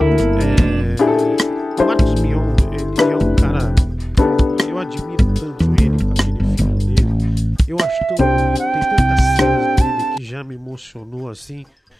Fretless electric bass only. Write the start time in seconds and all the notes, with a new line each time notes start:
0.01 D2
0.19 G1
0.58 F1
1.80 muted fretless electric bass stroke
2.00 A1
2.59 G1
3.21 F1
3.38 F1
3.78 E1
4.99 muted fretless electric bass stroke
5.20 G1
5.60 E2
5.79 D2
6.00 G1
6.40 G1
6.59 G1
6.98 A1
7.60 muted fretless electric bass stroke
8.01 muted fretless electric bass stroke
8.19 C2
8.82 muted fretless electric bass stroke
8.99 C2